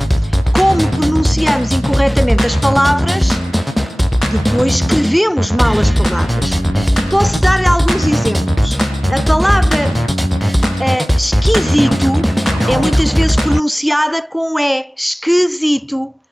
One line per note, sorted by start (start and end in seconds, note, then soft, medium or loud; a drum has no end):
0.00 0.28 G#1 medium
0.00 0.04 C#3 medium
0.00 closed hi-hat soft
0.00 tambourine soft
0.10 0.17 C#2 medium
0.10 kick loud
0.10 closed hi-hat medium
0.10 tambourine soft
0.24 tambourine soft
0.33 0.40 F#2 loud
0.33 kick medium
0.33 closed hi-hat medium
0.33 tambourine medium
0.46 0.50 B1 medium
0.46 muted fingered electric bass stroke soft
0.46 kick medium
0.46 tambourine soft
0.55 0.85 C#2 medium
0.55 snare loud
0.55 clap loud
0.55 closed hi-hat medium
0.55 tambourine soft
0.69 0.75 D#2 loud
0.69 closed hi-hat soft
0.69 tambourine soft
0.78 0.90 G#2 loud
0.78 snare medium
0.78 closed hi-hat medium
0.78 tambourine medium
0.92 1.20 F2 loud
0.92 0.95 B2 medium
0.92 tambourine soft
1.02 1.09 C#2 medium
1.02 closed hi-hat medium
1.02 tambourine soft
1.15 1.20 C#2 loud
1.15 tambourine soft
1.25 2.35 B1 medium
1.25 1.32 F#2 loud
1.25 kick loud
1.25 closed hi-hat medium
1.25 tambourine medium
1.37 snare soft
1.37 tambourine soft
1.48 snare loud
1.48 clap loud
1.48 closed hi-hat medium
1.48 tambourine soft
1.61 tambourine soft
1.71 1.78 F2 loud
1.71 closed hi-hat medium
1.71 tambourine medium
1.84 1.87 C#3 medium
1.84 snare soft
1.84 tambourine soft
1.93 2.01 C#2 medium
1.93 kick loud
1.93 closed hi-hat medium
1.93 tambourine soft
2.07 snare medium
2.07 tambourine soft
2.17 2.24 F#2 loud
2.17 kick loud
2.17 closed hi-hat medium
2.17 tambourine medium
2.30 2.33 B1 medium
2.30 kick medium
2.30 tambourine soft
2.39 2.69 C#2 medium
2.39 snare loud
2.39 clap loud
2.39 closed hi-hat medium
2.39 tambourine soft
2.52 2.58 D#2 loud
2.52 snare soft
2.52 tambourine soft
2.62 2.73 G#2 loud
2.62 closed hi-hat medium
2.62 tambourine medium
2.75 3.49 F2 loud
2.75 2.79 B2 medium
2.75 closed hi-hat soft
2.75 tambourine soft
2.85 2.92 C#2 medium
2.85 closed hi-hat medium
2.85 tambourine soft
2.98 3.04 C#2 loud
2.98 tambourine soft
3.08 3.15 F#2 loud
3.08 open hi-hat medium
3.08 tambourine medium
3.21 kick medium
3.21 tambourine soft
3.31 snare loud
3.31 clap loud
3.31 closed hi-hat medium
3.31 tambourine soft
3.44 tambourine soft
3.53 3.61 F2 loud
3.53 snare medium
3.53 closed hi-hat medium
3.53 tambourine medium
3.67 3.70 C#3 medium
3.67 closed hi-hat soft
3.67 tambourine soft
3.76 3.84 C#2 medium
3.76 snare loud
3.76 closed hi-hat medium
3.76 tambourine soft
3.90 tambourine soft
3.99 4.07 F#2 loud
3.99 kick medium
3.99 closed hi-hat medium
3.99 tambourine medium
4.12 4.16 B1 medium
4.12 muted fingered electric bass stroke soft
4.12 kick medium
4.12 tambourine soft
4.23 4.52 C#2 medium
4.23 snare loud
4.23 clap loud
4.23 closed hi-hat medium
4.23 tambourine soft
4.36 4.41 D#2 loud
4.36 closed hi-hat soft
4.36 tambourine soft
4.45 4.56 G#2 loud
4.45 snare loud
4.45 closed hi-hat medium
4.45 tambourine medium
4.58 5.14 F2 medium
4.58 4.62 B2 medium
4.58 snare soft
4.58 tambourine soft
4.68 4.76 C#2 medium
4.68 closed hi-hat medium
4.68 tambourine soft
4.81 4.87 C#2 loud
4.81 closed hi-hat soft
4.81 tambourine soft
4.91 4.98 B1 medium
4.91 snare loud
4.91 closed hi-hat medium
4.91 tambourine medium
5.04 snare soft
5.04 tambourine soft
5.37 5.44 F#2 loud
5.50 5.55 F2 medium
5.59 5.67 D#2 medium
5.59 6.24 D#2 loud
5.59 kick loud
5.59 closed hi-hat medium
5.59 crash medium
5.59 tambourine medium
5.59 sub drop medium
5.73 snare medium
5.73 tambourine soft
5.83 5.90 G#2 loud
5.83 kick loud
5.83 closed hi-hat medium
5.96 5.99 C#2 medium
5.96 kick medium
5.96 tambourine medium
6.06 snare loud
6.06 clap loud
6.06 closed hi-hat medium
6.06 tambourine medium
6.19 6.24 F2 loud
6.19 snare soft
6.19 tambourine soft
6.29 6.39 A#2 loud
6.29 closed hi-hat medium
6.42 7.15 F#2 loud
6.42 6.45 C#3 medium
6.42 closed hi-hat soft
6.42 tambourine medium
6.51 6.59 D#2 medium
6.51 closed hi-hat medium
6.51 tambourine medium
6.65 6.70 D#2 loud
6.65 tambourine soft
6.74 6.82 G#2 loud
6.74 open hi-hat medium
6.88 kick medium
6.88 tambourine medium
6.97 snare loud
6.97 clap loud
6.97 closed hi-hat medium
6.97 tambourine medium
7.11 tambourine soft
7.20 7.61 A#1 loud
7.20 7.27 F#2 loud
7.20 snare soft
7.20 closed hi-hat medium
7.33 7.37 D#3 medium
7.33 closed hi-hat soft
7.33 tambourine medium
7.43 7.50 D#2 medium
7.43 kick loud
7.43 closed hi-hat medium
7.43 tambourine medium
7.56 tambourine soft
7.66 7.73 G#2 loud
7.66 kick loud
7.66 closed hi-hat medium
7.79 7.82 C#2 medium
7.79 muted fingered electric bass stroke soft
7.79 kick medium
7.79 tambourine medium
7.89 8.18 D#2 medium
7.89 snare loud
7.89 clap loud
7.89 closed hi-hat medium
7.89 tambourine medium
8.02 8.07 F2 loud
8.02 closed hi-hat soft
8.02 tambourine soft
8.12 8.23 A#2 loud
8.12 snare medium
8.12 closed hi-hat medium
8.25 8.53 F#2 medium
8.25 8.28 C#3 medium
8.25 tambourine medium
8.35 8.42 D#2 medium
8.35 closed hi-hat medium
8.35 tambourine medium
8.48 8.53 D#2 loud
8.48 tambourine soft
8.57 9.67 C#2 medium
8.57 8.65 G#2 loud
8.57 kick medium
8.57 closed hi-hat medium
8.71 snare soft
8.71 tambourine medium
8.81 snare loud
8.81 clap loud
8.81 closed hi-hat medium
8.81 tambourine medium
8.94 tambourine soft
9.03 9.11 F#2 loud
9.03 closed hi-hat medium
9.17 9.20 D#3 medium
9.17 snare soft
9.17 tambourine medium
9.26 9.34 D#2 medium
9.26 kick loud
9.26 closed hi-hat medium
9.26 tambourine medium
9.40 snare medium
9.40 tambourine soft
9.49 9.56 G#2 loud
9.49 kick medium
9.49 closed hi-hat medium
9.62 9.66 C#2 medium
9.62 kick medium
9.62 tambourine medium
9.72 10.02 D#2 medium
9.72 snare loud
9.72 clap loud
9.72 closed hi-hat medium
9.72 tambourine medium
9.85 9.91 F2 loud
9.85 snare soft
9.85 tambourine soft
9.95 10.06 A#2 loud
9.95 closed hi-hat medium
10.08 10.82 F#2 loud
10.08 10.12 C#3 medium
10.08 closed hi-hat soft
10.08 tambourine medium
10.18 10.25 D#2 medium
10.18 closed hi-hat medium
10.18 tambourine medium
10.31 10.36 D#2 loud
10.31 tambourine soft
10.41 10.48 G#2 loud
10.41 open hi-hat medium
10.54 kick loud
10.54 tambourine medium
10.64 snare loud
10.64 clap loud
10.64 closed hi-hat medium
10.64 tambourine medium
10.77 tambourine soft
10.87 10.94 F#2 loud
10.87 snare soft
10.87 closed hi-hat medium
11.00 11.03 D#3 medium
11.00 closed hi-hat soft
11.00 tambourine medium
11.09 11.17 D#2 medium
11.09 kick loud
11.09 closed hi-hat medium
11.09 tambourine medium
11.23 tambourine soft
11.32 11.40 G#2 loud
11.32 kick medium
11.32 closed hi-hat medium
11.45 11.49 C#2 medium
11.45 muted fingered electric bass stroke soft
11.45 kick medium
11.45 tambourine medium
11.55 11.85 D#2 medium
11.55 snare loud
11.55 clap loud
11.55 closed hi-hat medium
11.55 tambourine medium
11.68 11.74 F2 loud
11.68 closed hi-hat soft
11.68 tambourine soft
11.78 11.89 A#2 loud
11.78 snare loud
11.78 closed hi-hat medium
11.91 12.65 F#2 loud
11.91 11.95 C#3 medium
11.91 snare loud
11.91 closed hi-hat medium
11.91 tambourine medium
12.01 12.08 D#2 medium
12.01 closed hi-hat medium
12.01 tambourine medium
12.14 12.20 D#2 loud
12.14 tambourine soft
12.24 12.31 D#2 loud
12.24 snare loud
12.24 closed hi-hat medium
12.37 snare loud
12.37 closed hi-hat medium
12.37 tambourine medium
12.46 12.58 C#2 medium
12.46 snare loud
12.46 clap loud
12.46 closed hi-hat medium
12.46 tambourine medium
12.60 12.71 A#2 medium
12.60 snare loud
12.60 closed hi-hat medium
12.60 tambourine soft
12.70 12.87 A#1 medium
12.70 12.81 D#3 loud
12.70 closed hi-hat medium
12.83 12.88 F#3 loud
12.83 snare soft
12.83 tambourine medium
12.93 13.00 C#2 medium
12.93 13.56 C#2 loud
12.93 kick loud
12.93 closed hi-hat medium
12.93 tambourine medium
13.06 snare medium
13.06 tambourine soft
13.15 13.23 F#2 loud
13.15 kick medium
13.15 closed hi-hat medium
13.28 13.32 B1 medium
13.28 kick loud
13.28 tambourine medium
13.38 snare loud
13.38 clap loud
13.38 closed hi-hat medium
13.38 tambourine medium
13.51 13.57 D#2 loud
13.51 snare soft
13.51 tambourine soft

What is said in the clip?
como pronunciamos incorretamente as palavras, depois escrevemos mal as palavras. Posso dar alguns exemplos. A palavra uh, esquisito é muitas vezes pronunciada com E, esquisito.